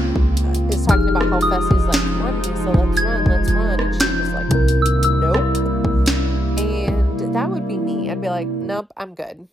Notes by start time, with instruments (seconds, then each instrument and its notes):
Already playing: 808-style bass C#2, tine electric piano C#3 G#3 C4 F4, analog synth pad C#3 A#3 C4 F4, downlifter
0.16 808-style bass C#2, kick
0.37 closed hi-hat, open hi-hat
0.54 closed hi-hat
0.72 closed hi-hat
0.86 808-style bass F1, tine electric piano F3 D#4, analog synth pad F3 G#3 D#4 F4, kick, closed hi-hat
0.91 tine electric piano G4 G#4, synth bell F6
1.21 cross-stick
1.41 synth bell D#6, closed hi-hat
1.71 808-style bass F1, kick
1.93 snare, closed hi-hat
2.44 closed hi-hat
2.74 808-style bass F1, kick
2.97 synth bell G#6, closed hi-hat
3.26 808-style bass F1, kick
3.48 808-style bass F1, closed hi-hat
3.79 cross-stick
4.00 synth bell G6, snare, closed hi-hat
4.48 808-style bass C2, tine electric piano C3 C4, analog synth pad C3 G3 A#3 E4, kick, closed hi-hat, open hi-hat
4.52 tine electric piano E4 A#4
4.68 closed hi-hat
4.82 synth bell E6, closed hi-hat
5.03 synth bell E6, closed hi-hat
5.34 cross-stick
5.55 closed hi-hat
5.85 808-style bass C2, kick
6.06 snare, closed hi-hat
6.58 closed hi-hat
6.88 808-style bass C2, kick